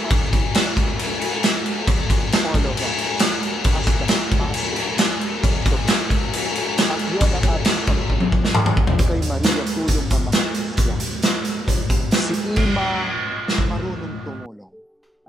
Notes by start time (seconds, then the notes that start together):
0.10 kick, crash
0.33 kick, crash
0.55 snare, crash
0.77 kick, crash
0.99 crash
1.21 crash
1.43 snare, crash
1.66 crash
1.87 kick, crash
2.10 kick, crash
2.32 snare, crash
2.54 kick, crash
2.77 crash
2.98 crash
3.19 snare, crash
3.43 crash
3.64 kick, crash
3.87 kick, crash
4.08 snare, crash
4.31 kick, crash
4.54 crash
4.76 crash
4.98 snare, crash
5.21 crash
5.44 kick, crash
5.66 kick, crash
5.87 snare, crash
6.10 kick, crash
6.33 crash
6.55 crash
6.78 snare, crash
6.99 crash
7.21 kick, crash
7.43 kick, crash
7.65 snare, crash
7.87 kick, crash
8.10 kick
8.20 high tom
8.32 kick
8.45 snare
8.55 mid tom
8.66 mid tom
8.77 kick
8.87 floor tom
8.99 kick, closed hi-hat
9.22 closed hi-hat
9.44 snare, closed hi-hat
9.67 closed hi-hat
9.88 kick, closed hi-hat
10.11 kick, closed hi-hat
10.32 snare, closed hi-hat
10.54 closed hi-hat
10.77 kick, closed hi-hat
11.00 closed hi-hat
11.22 snare, closed hi-hat
11.45 closed hi-hat
11.68 kick, closed hi-hat
11.90 kick, closed hi-hat
12.11 snare, closed hi-hat
12.34 closed hi-hat
12.56 kick, crash
13.48 snare
13.58 kick